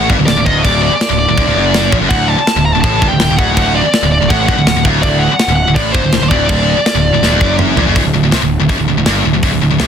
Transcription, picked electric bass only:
0.09 G1
0.18 D1
0.27 D1
0.36 D1
0.46 D1
0.64 D1
0.92 muted picked electric bass stroke
1.10 D1
1.28 D1
1.37 D#1
1.46 D1
1.56 F#1
1.92 A#1
2.01 F#1
2.10 D1
2.37 muted picked electric bass stroke
2.56 D1
2.75 D1
2.83 A1
3.02 G1
3.10 D1
3.19 D1
3.29 D1
3.38 D1
3.57 D1
3.84 muted picked electric bass stroke
4.03 D1
4.21 D1
4.30 A1
4.48 G1
4.57 D1
4.65 D1
4.75 D1
4.85 D1
5.03 D1
5.30 muted picked electric bass stroke
5.48 D1
5.67 D1
5.76 A1
5.94 G1
6.03 D1
6.13 D1
6.21 D1
6.31 D1
6.49 D1
6.77 muted picked electric bass stroke
6.95 D1
7.13 D1
7.22 D#1
7.31 D1
7.41 F#1
7.76 A#1
7.86 F#1
7.96 D1
8.05 D1
8.13 D1
8.22 D1
8.32 C2
8.41 D1
8.59 D1
8.69 F#1
8.78 D1
8.88 D1
8.97 D1
9.06 G1
9.25 D1
9.34 D1
9.43 D1
9.53 D1
9.62 D1
9.71 D1
9.81 C2

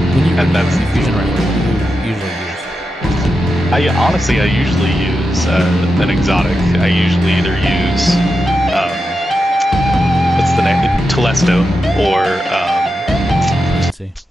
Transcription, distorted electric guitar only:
Already playing: F2 C3 F3
0.75 C2 G2
0.94 C2 G2 C3
1.36 A#2 F3
1.56 C2 G2
3.02 C2 G2
3.23 F2 C3 F3
4.08 C2 G2
4.27 C2 G2 C3
4.68 F2 C3
4.89 C2 G2 C3
5.33 D#2 A#2
5.54 F2 C3 F3
5.96 C2 G2 C3
6.37 C2 G2
6.58 F2 C3 F3
7.42 C2 G2
7.62 C2 G2 C3
8.05 A#2 F3
8.27 C2 G2
9.72 C2 G2
9.93 F2 C3 F3
10.79 C2 G2
10.98 C2 G2 C3
11.40 A#2 F3
11.62 C2 G2
13.08 C2 G2
13.29 F2 C3 F3

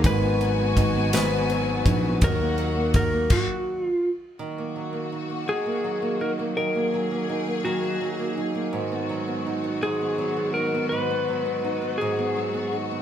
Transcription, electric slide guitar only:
0.06 B4
1.15 B4
2.24 A#4
2.96 A#4
3.32 F#4
3.85 F4
5.49 G#4
6.21 A#4
6.57 A#4
7.65 F#4
9.83 G#4
10.54 A#4
10.89 B4
11.98 G#4

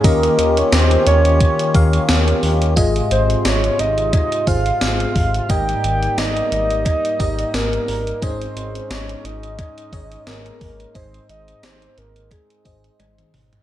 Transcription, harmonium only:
Already playing: C#4
0.04 D#3 A#3 F4 G4
2.77 C3 G#3
5.50 G3 A#3 D#4
8.23 G#3 C#4
10.95 C4

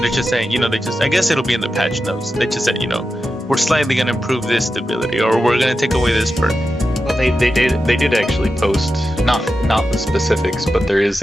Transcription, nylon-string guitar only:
Already playing: A#4
0.27 B4
0.57 G#4
0.87 A#4
1.75 B4
2.36 G#4
5.02 B4
5.32 G#4
5.91 A#4
6.50 C#5
7.09 D#5
8.23 D#5
8.29 C#5
9.19 B4
9.49 A#4
9.78 C#5
10.08 A#4
10.67 B4

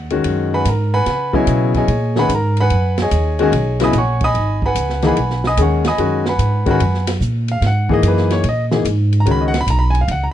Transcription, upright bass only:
Already playing: D#2
0.25 F#2
0.65 G#2
1.06 C#3
1.47 B2
1.88 A#2
2.29 G#2
2.71 F#2
3.11 D#2
3.52 B1
3.93 A#1
4.34 G#1
4.75 C#2
5.17 B1
5.57 D#2
5.98 F#2
6.38 G#2
6.80 F#2
7.20 A#2
7.61 G#2
8.03 F#2
8.44 A#2
8.85 G#2
9.25 C#2
9.66 B1
10.08 C#2

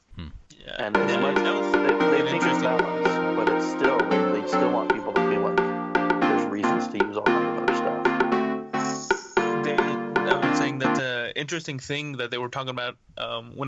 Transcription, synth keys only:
0.94 G3 D4 F4 A#4
1.36 G3 D4 F4 A#4
1.74 G3 D4 F4 A#4
2.00 F3 C4 D4 D#4 A#4
2.41 F3 C4 D4 D#4 A#4
3.05 F3 C4 D#4 A#4
3.47 F3 C4 D#4 A#4
3.84 F3 C4 D#4 A#4
4.11 F#3 C4 D4 A4
4.52 F#3 C4 D4 A4
5.16 F3 A#3 D4 G4
5.58 F3 A#3 D4 G4
5.95 F3 A#3 D4 G4
6.21 D#3 A#3 C4 D4 F4
6.63 D#3 A#3 C4 D4 F4
7.27 D#3 A#3 C4 F4
7.68 D#3 A#3 C4 F4
8.05 D#3 A#3 C4 F4
8.31 D3 A3 C4 F#4
8.73 D3 A3 C4 F#4
9.37 D3 G3 A#3 F4
9.78 D3 G3 A#3 F4
10.16 D3 G3 A#3 F4
10.42 D#3 A#3 C4 D4 F4
10.84 D#3 A#3 C4 D4 F4

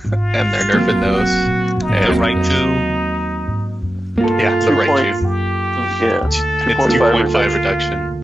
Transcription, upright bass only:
0.04 G#1
1.42 A#1
1.76 G1
2.10 D#2
3.47 G#2
3.82 F#2
4.16 G2
5.21 F#2
6.22 D2

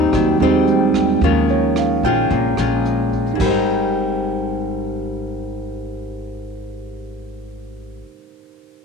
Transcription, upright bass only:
Already playing: D#2
0.13 D#2
0.40 D#2
1.21 D#2
2.03 A#1
2.30 A#1
2.58 A#1
3.40 G#1

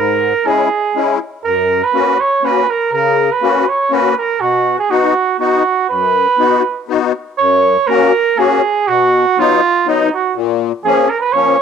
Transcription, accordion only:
Already playing: G#2
0.45 G#3 C#4 E4
0.95 G#3 C#4 E4
1.45 F#2
1.93 A#3 C#4 F#4
2.42 A#3 C#4 F#4
2.92 C#3
3.42 A#3 C#4 F#4
3.90 A#3 C#4 F#4
4.41 B2
4.91 B3 D#4 F#4
5.39 B3 D#4 F#4
5.90 F#2
6.38 B3 D#4 F#4
6.88 B3 D#4 F#4
7.40 F#2
7.88 A#3 C#4 F#4
8.37 A#3 C#4 F#4
8.89 B2
9.37 F#3 B3 D#4
9.86 F#3 B3 D#4
10.35 A#2
10.85 F3 A#3 C#4
11.34 F3 A#3 C#4

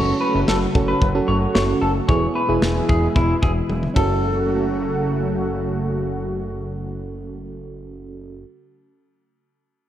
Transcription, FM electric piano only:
Already playing: C#4 F#4 A4
0.75 C#4 F#4 A4
1.15 C#4 F#4 A4
2.09 B3 E4 G#4
2.49 B3 E4 G#4
3.94 C#4 F#4
3.98 A4

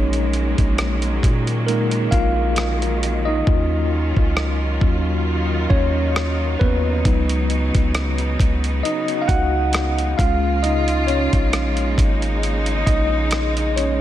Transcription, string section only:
Already playing: D#3 F#3 G#3 A#3
3.46 F#3 C#4 F4
5.26 D#4
7.04 C#3 B3
10.19 G#3 A#3 F4
11.97 D#4

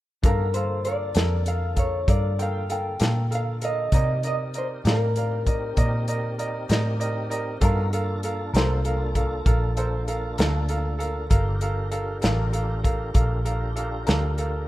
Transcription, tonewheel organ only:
0.22 B3 D#4 F#4 A#4
0.56 D3 A#3 F4 A4
3.94 C4 D#4 G4 A#4
7.60 B3 D#4 F#4 A#4
7.93 A#3 D4 F4 A4
11.28 D4 F4 G4 A#4

